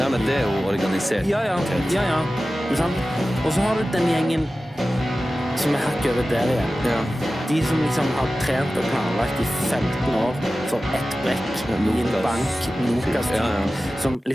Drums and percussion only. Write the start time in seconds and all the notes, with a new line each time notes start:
0.18 kick
0.38 kick, crash
0.77 snare, tambourine, crash
1.18 kick, crash
1.57 snare, tambourine, crash
1.78 kick
1.97 kick, crash
2.37 snare, tambourine, crash
2.78 kick, crash
2.97 kick
3.16 snare, tambourine, crash
3.37 kick
3.57 kick, crash
3.96 snare, tambourine, crash
4.38 kick, crash
4.77 snare, tambourine, crash
4.98 kick
5.18 kick, crash
5.59 snare, tambourine, crash
5.99 kick, crash
6.19 kick
6.39 snare, tambourine, crash
6.60 kick
6.80 kick, crash
7.19 snare, tambourine, crash
7.61 kick, crash
8.00 snare, tambourine, crash
8.21 kick
8.41 kick, crash
8.81 snare, tambourine, crash
9.21 kick, crash
9.42 kick
9.62 snare, tambourine, crash
9.82 kick
10.01 kick, crash
10.42 snare, tambourine, crash
10.83 kick, crash
11.24 snare, tambourine
11.45 snare
11.54 snare
11.64 kick, floor tom
11.84 floor tom
12.04 snare, floor tom
12.24 floor tom
12.44 kick, floor tom
12.64 kick, floor tom
12.84 snare, floor tom
13.04 kick, floor tom
13.25 kick, floor tom
13.45 floor tom
13.65 snare, floor tom
13.85 kick, floor tom
14.05 kick, floor tom